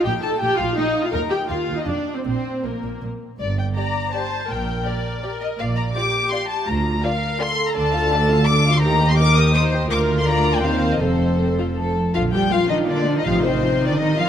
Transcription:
<<
  \new Staff \with { instrumentName = "Violin section" } { \time 3/4 \key bes \major \tempo 4 = 165 g''8 a''8 g''8 f''8 ees''8. f''16 | bes''8 g''8 f''8. ees''16 d''8. c''16 | c''4 bes'4 r4 | \key g \minor d''8 g''8 bes''4 a''4 |
g''4 d''4. ees''8 | f''8 bes''8 d'''4 c'''8 a''8 | bes''4 f''4 c'''8. bes''16 | \key bes \major a''2 d'''8. c'''16 |
bes''8. c'''16 d'''8 ees'''8 ees'''8 r8 | d'''8. c'''16 bes''8. g''16 f''8. ees''16 | c''2 r4 | f''8 g''8 f''8 ees''8 d''8. ees''16 |
f''8 c''4~ c''16 d''16 ees''8 f''8 | }
  \new Staff \with { instrumentName = "Violin section" } { \time 3/4 \key bes \major g''8 a''8 g''8 f''8 ees''8. f''16 | bes''8 g''8 f''8. ees''16 d''8. c''16 | c''4 bes'4 r4 | \key g \minor r4 <g' d''>4 <g' d''>4 |
r4 <g' d''>4 <g' d''>4 | r4 <f' d''>4 <f' d''>4 | r4 <f' d''>4 <f' d''>4 | \key bes \major <d' d''>8 <f' f''>8 <d' d''>8 <f' f''>8 <d' d''>8 <f' f''>8 |
<ees' bes'>8 <g' ees''>8 <ees' bes'>8 <g' ees''>8 <ees' bes'>8 <g' ees''>8 | <f' bes'>4 <f' bes'>4 <c' bes'>4 | <c' a'>4 c'8 f'8 a'4 | f'8 g'8 f'8 ees'8 d'8. ees'16 |
f'8 c'4~ c'16 d'16 ees'8 f'8 | }
  \new Staff \with { instrumentName = "Viola section" } { \time 3/4 \key bes \major << { g'8 a'8 g'8 f'8 ees'8. f'16 | bes'8 g'8 f'8. ees'16 d'8. c'16 | c'4 bes4 r4 | \key g \minor r4 d''4 c''4 |
bes'2 bes'4 | d''4 g'2 | f'4 bes'4 a'4~ | \key bes \major a'2. |
g'4 bes'4 c''4 | bes'4 d''4 c''4 | a'2~ a'8 r8 | f'2. |
ees'2. | } \\ { r2. | r2. | r2. | r2. |
r2. | r2. | r2. | r2. |
r2. | r2. | r2. | d8 f8 bes8 d'8 bes8 f8 |
c8 ees8 f8 ees8 c8 ees8 | } >> }
  \new Staff \with { instrumentName = "Cello section" } { \clef bass \time 3/4 \key bes \major bes,8 r8 bes,8 bes,8 bes,8 r8 | ees,8 r8 ees,8 ees,8 f,8 r8 | bes,8 r8 bes,8 bes,8 bes,8 r8 | \key g \minor g,4 r2 |
bes,4 r2 | bes,4 r2 | d,4 r2 | \key bes \major d,2. |
ees,2. | d,2 ees,4 | f,2~ f,8 r8 | f8 g8 f8 ees8 d8. ees16 |
f8 c4~ c16 d16 ees8 f8 | }
  \new Staff \with { instrumentName = "Double bass section" } { \clef bass \time 3/4 \key bes \major bes,,8 r8 bes,,8 bes,,8 bes,,8 r8 | ees,8 r8 ees,8 ees,8 f,,8 r8 | bes,,8 r8 bes,,8 bes,,8 bes,,8 r8 | \key g \minor g,,4 r2 |
bes,,4 r2 | bes,,4 r2 | d,4 r2 | \key bes \major d,2. |
ees,2. | d,2 ees,4 | f,,2~ f,,8 r8 | bes,,4 r2 |
a,,4 r2 | }
>>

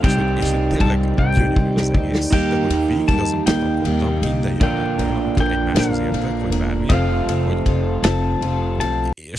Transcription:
<<
  \new Staff \with { instrumentName = "Pedal steel guitar" } { \time 6/8 \key bes \major \tempo 4. = 52 g''4 a''8 g''4. | g''4 a''8 g''4. | g''4 g''8 f''4 r8 | f''4. a''4 a''8 | }
  \new Staff \with { instrumentName = "Upright piano" } { \time 6/8 \key bes \major r2. | <ees' g' bes' ees''>4. <ees' g' bes' ees''>4. | <d' f' bes' d''>4. <d' f' bes' c''>4. | <c' f' a' c''>4. <c' f' a' c''>4. | }
  \new Staff \with { instrumentName = "Twelve-string acoustic guitar" } { \time 6/8 \key bes \major <c g c' ees' g'>8 <c' ees' g'>8 <g c' ees' g'>8 <c g c' ees' g'>8 <g c' ees' g'>8 <c' ees' g'>8 | <ees g bes ees' g'>8 <bes ees' g'>8 <g bes ees' g'>8 <ees g bes ees' g'>8 <g bes ees' g'>8 <bes ees' g'>8 | <bes, d f bes d' bes'>8 <f bes d' bes'>8 <f bes d' bes'>8 <bes, d f bes d' bes'>8 <f bes d' bes'>8 <f bes d' bes'>8 | <f c' f' a'>8 <c' f' a'>8 <f c' f' a'>8 <f c' f' a'>8 <f c' f' a'>8 <c' f' a'>8 | }
  \new Staff \with { instrumentName = "Clean electric guitar" } { \time 6/8 \key bes \major <c ees g c' g'>2. | <ees bes ees' g'>2. | <bes, d bes d' f'>2. | <f, c f a c' f'>2. | }
  \new Staff \with { instrumentName = "Upright bass" } { \clef bass \time 6/8 \key bes \major c,8 c,8 c,8 c,8 c,8 d,8 | ees,8 ees,8 ees,8 ees,8 ees,8 c,8 | bes,,8 bes,,8 bes,,8 bes,,8 bes,,8 e,,8 | f,,8 f,,8 f,,8 f,,8 f,,8 b,,8 | }
  \new DrumStaff \with { instrumentName = "Drums" } \drummode { \time 6/8 <bd cymr>8 cymr8 <bd cymr>8 bd16 bd16 bd16 sn16 bd16 sn16 | <cymc bd>8 cymr8 <bd cymr>8 <cymr sn>8 cymr8 cymr8 | <bd cymr>8 cymr8 <bd cymr>8 <cymr sn>8 cymr8 cymr8 | <bd cymr>8 cymr8 <bd cymr>8 <cymr sn>8 cymr8 cymr8 | }
>>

